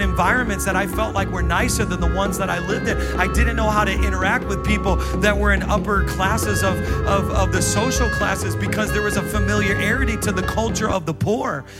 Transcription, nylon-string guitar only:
0.26 C#3 F#3 A3 C#4
0.72 C#3 F#3 A3 C#4
1.16 C#3 F#3 A3 C#4
1.60 C#3 F#3 A3 C#4
1.79 C#3 F#3 A3 C#4
2.24 C#3 F#3 A3 C#4
2.69 C#3 F#3 A3 C#4
3.14 C#3 F#3 A3 C#4
3.59 C#3 F#3 A3 C#4
3.78 C#3 F#3 A3 C#4
4.22 C#3 F#3 A3 C#4
4.67 C#3 F#3 A3 C#4
5.13 C#3 F#3 A3 C#4
5.56 C#3 F#3 A3 C#4
5.75 C#3 F#3 A3 C#4
6.19 C#3 E3 G#3 C#4
6.65 C#3 E3 G#3 C#4
7.12 C#3 E3 G#3 C#4
7.55 C#3 E3 G#3 C#4
7.74 C#3 E3 G#3 C#4
8.20 C#3 E3 G#3 C#4
8.66 C#3 E3 G#3 C#4
9.11 C#3 E3 G#3 C#4
9.56 C#3 E3 G#3 C#4
9.76 C#3 E3 G#3 C#4
10.21 C#3 F#3 A3 C#4
10.67 C#3 F#3 A3 C#4

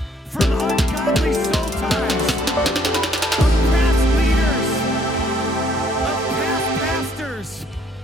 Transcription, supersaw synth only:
0.41 C4 G4 A4 E5 G5
0.69 C4 G4 A4 E5 B5
1.16 C4 F4 A4 E5 G5
1.91 C4 F#4 A4 D5 F#5
2.19 C4 F#4 A4 D5 B5
2.66 F4 G4 D5 G5
3.41 C4 G4 A4 E5 G5

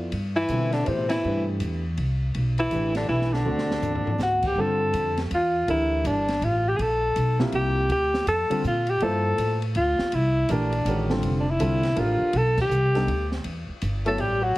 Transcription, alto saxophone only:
0.36 E4
0.74 D4
0.88 C4
1.10 E4
2.60 E4
2.97 D4
3.09 E4
3.33 D4
4.22 F#4
4.47 G4
4.60 A4
5.34 F4
5.70 E4
6.07 D4
6.44 F4
6.68 G4
6.76 G#4
6.81 A4
7.55 G4
7.91 G4
8.28 A4
8.67 F4
8.90 G4
9.03 A4
9.77 F4
10.14 E4
10.52 D4
11.40 D4
11.50 E4
11.99 F4
12.37 A4
12.62 G4
14.07 A4
14.20 G4
14.43 F#4

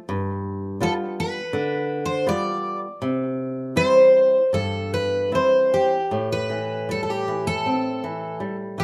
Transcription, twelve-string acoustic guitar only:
0.83 A4
1.20 B4
2.06 C5
2.29 D5
3.77 C5
4.54 A4
4.94 B4
5.35 C5
5.74 G4
6.32 B4
6.91 A4
7.03 A4
7.10 G4
7.47 A4
8.80 G4

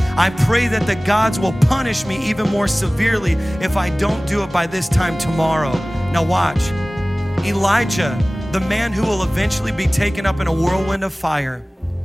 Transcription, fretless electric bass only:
0.00 F#1
0.40 F#1
1.22 G#1
2.66 G#1
3.27 C#2
3.68 C#2
4.50 F#1
5.94 F#1
6.56 F#1
6.97 F#1
7.79 G#1
9.23 G#1
9.84 C#2
10.26 C#2

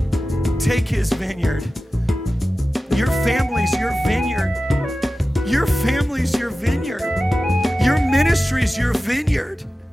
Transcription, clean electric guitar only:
0.13 A#3 E4 G#4
0.31 A#3 E4 G#4
0.46 A#3 E4 G#4
0.96 muted clean electric guitar stroke
1.11 muted clean electric guitar stroke
1.29 muted clean electric guitar stroke
1.43 A#3 E4 G#4
1.61 muted clean electric guitar stroke
1.76 muted clean electric guitar stroke
1.94 muted clean electric guitar stroke
2.09 A#3 E4 G#4
2.26 muted clean electric guitar stroke
2.41 muted clean electric guitar stroke
2.59 muted clean electric guitar stroke
2.91 A#3 E4 G#4
3.07 E4 F#4 B4
3.57 muted clean electric guitar stroke
3.72 muted clean electric guitar stroke
3.91 muted clean electric guitar stroke
4.05 E4 F#4 B4
4.23 muted clean electric guitar stroke
4.38 muted clean electric guitar stroke
4.56 muted clean electric guitar stroke
4.71 E4 F#4 B4
4.88 muted clean electric guitar stroke
5.03 muted clean electric guitar stroke
5.21 muted clean electric guitar stroke
5.36 E4 F#4 B4
5.54 E4 F#4 B4
5.69 E4 F#4 B4
6.20 muted clean electric guitar stroke
6.35 muted clean electric guitar stroke
6.52 muted clean electric guitar stroke
6.67 E4 F#4 B4
6.84 muted clean electric guitar stroke
6.99 muted clean electric guitar stroke
7.17 muted clean electric guitar stroke
7.32 E4 F#4 B4
7.49 muted clean electric guitar stroke
7.64 muted clean electric guitar stroke
7.81 E4 F#4 B4
7.96 muted clean electric guitar stroke
8.14 muted clean electric guitar stroke

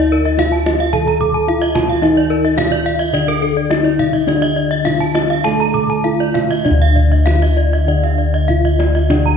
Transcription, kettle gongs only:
Already playing: D2 D#4
0.38 D#4
0.93 D#3
1.48 D#4
2.02 D#4
2.57 D#4
3.13 D3
3.70 D#4
4.27 D4
4.85 D#4
5.45 D3
6.05 D#4
6.66 D4
6.71 D2
7.27 D#4
8.49 D#4
9.10 D4

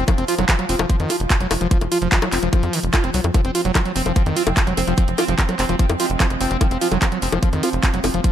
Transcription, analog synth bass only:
0.18 F1
0.39 F1
0.69 F1
0.79 F1
1.00 F2
1.20 F1
1.41 F1
1.51 F1
1.61 F1
1.81 F1
2.02 F1
2.32 F1
2.43 F1
2.63 F2
2.83 F1
3.04 F1
3.14 C2
3.24 F2
3.45 F1
3.65 F1
3.96 F1
4.06 F1
4.26 F2
4.47 F1
4.67 F1
4.77 F1
4.87 F1
5.08 F1
5.28 F1
5.59 F1
5.69 F1
5.90 F2
6.10 F1
6.30 F1
6.41 F1
6.51 F1
6.71 F1
6.92 F1
7.22 F1
7.32 F1
7.53 F2
7.73 F1
7.94 F1
8.04 F1
8.14 F1

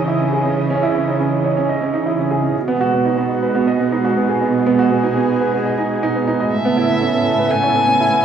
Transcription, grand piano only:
Already playing: C#4 D#4 E4 C#5 D#5
0.08 E4
0.20 C#4
0.33 G#4
0.45 C#4
0.70 C#4
0.83 E4
0.95 C#4
1.08 D#4
1.20 C#4
1.44 C#5
1.57 C#4
1.69 D#5
1.81 C#4
1.93 D#4
2.06 E4
2.19 C#4
2.31 G#4
2.43 C#4
2.68 B3
2.81 F#4
2.93 B3
3.05 D#4
3.18 B3
3.42 B4
3.55 B3
3.67 D#5
3.80 B3
3.92 D#4
4.05 F#4
4.17 B3
4.29 G#4
4.41 B3
4.66 B3
4.79 F#4
4.91 B3
5.03 D#4
5.16 B3
5.41 B4
5.53 B3
5.65 D#5
5.78 D#4
6.03 D#4
6.15 B3
6.27 D#4
6.40 D#5
6.65 B3
6.77 E4
6.89 B3
7.02 C#4
7.14 B3
7.39 B4
7.51 B3
7.63 C#5
7.76 B3
7.88 C#4
8.01 E4
8.13 B3

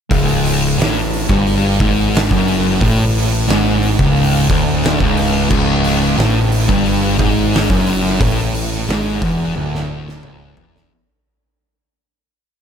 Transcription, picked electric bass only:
0.11 C#1
0.78 A1
1.30 G1
1.80 G#1
2.31 F#1
2.81 A1
3.47 G#1
3.99 C#1
4.50 D1
5.00 C#1
5.51 C#1
6.18 A1
6.69 G1
7.19 G#1
7.70 F#1
8.20 A1
8.87 G#1
9.22 E1
9.56 D1
10.23 C#1
10.56 E1

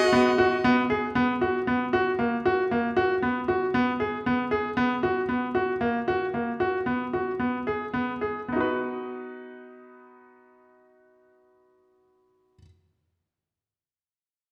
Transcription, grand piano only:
0.13 B3
0.38 F#4
0.64 B3
0.90 G#4
1.15 B3
1.41 F#4
1.67 B3
1.93 F#4
2.19 A#3
2.46 F#4
2.71 A#3
2.97 F#4
3.22 B3
3.48 F#4
3.74 B3
4.00 G#4
4.26 B3
4.51 G#4
4.77 B3
5.03 F#4
5.29 B3
5.55 F#4
5.81 A#3
6.08 F#4
6.34 A#3
6.60 F#4
6.86 B3
7.13 F#4
7.39 B3
7.67 G#4
7.94 B3
8.21 G#4
8.48 B3 D#4
8.56 F#4
8.60 B4

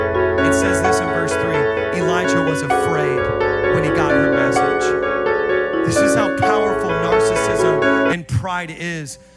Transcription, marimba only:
Already playing: G#4
0.15 F#4
0.38 C#4
0.84 A4
1.08 G#4
1.54 A4
1.77 G#4
2.01 F#4
2.24 C#4
2.70 G#4
2.94 F#4
3.40 G#4
3.64 F#4
3.87 E4
4.10 C#4
4.57 G#4
4.80 F#4
5.26 G#4
5.50 F#4
5.73 E4
5.96 C#4
6.43 A4
6.66 G#4
7.13 A4
7.36 G#4
7.59 F#4
7.82 C#4

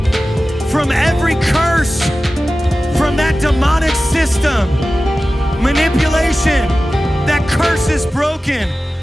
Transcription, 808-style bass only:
Already playing: D2
0.25 A2
0.37 D2
0.72 D3
0.84 D2
1.07 D2
1.42 D2
1.78 D2
2.25 D2
2.71 D2
2.95 G1
3.30 G1
3.53 D2
3.65 G1
4.12 D2
4.59 D2
4.82 G1
5.06 A#1
5.17 G1
5.53 G1
6.00 G1
6.46 G1
6.70 D2
6.93 D3
7.05 D3
7.28 C2
7.40 D2
7.75 A2
7.87 D2

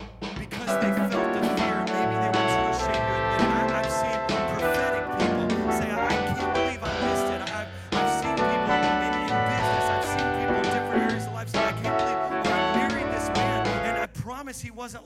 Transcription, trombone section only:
0.66 G3 C#4 E4
0.96 G3 C#4 E4
1.11 F#3 A3 C#4
1.42 F#3 A3 D4
1.58 A3 C#4 E4
1.87 A3 C#4 F#4
2.33 A3 C#4 F#4
2.79 C3 E3 A3
4.30 A3 C4 E4
4.59 E3 B3 E4
5.05 G3 B3 D4
5.64 E4
5.93 B3 D4 G4
6.37 B3 D4 G4
6.52 B3 E4 G4
6.82 G3 B3 E4
7.92 A#3 D4 F#4
8.22 D3 E3 A3
8.38 D3 F#3 A3
8.67 F#3 B3 D4
9.28 D3 F#3 B3
9.57 D3 F#3 A3
10.02 B3 D4 G4
11.53 G3 C#4 E4
11.83 A3 C#4 E4
12.27 F#3 A3 C#4
12.42 A3 C#4 F#4
12.87 F#3 A3 D4
13.32 A3 C#4 F#4
13.62 G#3 A3 F4

